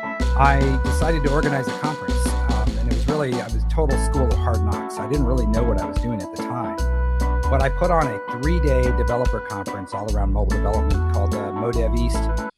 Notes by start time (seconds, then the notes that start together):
Already playing: E5
0.03 A3 C#4 E4 A4
0.20 B1 B4, snare
0.44 snare
0.61 F#3 B3 D4 F#4, snare
0.85 D2 F#3 B3 D4 F#4, snare
1.02 F#1, kick, snare
1.26 snare
1.43 F#3 B3 D4 F#4, snare
1.67 F#3 B3 D4 F#4, snare
1.84 snare
2.08 B1, snare
2.26 B1 F#3 B3 D4 F#4, snare
2.49 F#3 B3 D4 F#4, snare
2.67 A1, kick, snare
2.91 snare
3.08 F#3 B3 D4 F#4, snare
3.32 F#3 B3 D4 F#4, snare
3.49 A1, closed hi-hat
3.89 A3 C#4 E4 A4, closed hi-hat
4.14 C#2 A3 C#4 E4 A4, closed hi-hat
4.31 E2 F#4, kick, cross-stick, closed hi-hat
4.54 closed hi-hat
4.72 A3 C#4 E4 A4, closed hi-hat
4.97 A3 C#4 E4 A4
5.13 A1 E4, closed hi-hat
5.38 closed hi-hat
5.54 A1 A3 C#4 E4 A4, closed hi-hat
5.69 D4
5.78 C#4 E4 A4, closed hi-hat
5.83 A3
5.96 kick, cross-stick, closed hi-hat
6.20 E4, closed hi-hat
6.36 A3 C#4 E4 A4, closed hi-hat
6.64 A3 C#4 E4 A4
6.78 B1 B4, closed hi-hat
7.20 B3 D4 F#4 B4, closed hi-hat
7.43 D2 B3 D4 F#4 B4, closed hi-hat
7.60 F#1, kick, cross-stick, closed hi-hat
7.84 closed hi-hat
8.01 B3 D4 F#4 B4, closed hi-hat
8.28 B3 D4 F#4 B4
8.43 B1, closed hi-hat
8.67 closed hi-hat
8.83 B1 B3 D4 F#4 B4, closed hi-hat
9.08 B3 D4 F#4 B4, closed hi-hat
9.25 kick, cross-stick, closed hi-hat
9.50 closed hi-hat
9.66 B3 D4 F#4 B4, closed hi-hat
9.92 B3 D4 F#4 B4
10.08 A1, closed hi-hat
10.50 A3 C#4 E4 A4, closed hi-hat
10.73 C#2 A3 C#4 E4 A4, closed hi-hat
10.90 E2 F#4, kick, cross-stick, closed hi-hat
11.14 closed hi-hat
11.32 A3 C#4 E4 A4, closed hi-hat
11.56 A3 C#4 E4 A4
11.73 A1 E4, closed hi-hat
11.97 closed hi-hat
12.13 A1 A3 C#4 E4 A4, closed hi-hat
12.29 B4
12.37 A3 C#4 E4 A4, closed hi-hat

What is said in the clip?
I decided to organize a conference, um, and it was really I was total school of hard knocks. I didn't really know what I was doing at the time, but I put on a three day developer conference all around mobile development called the Modev East,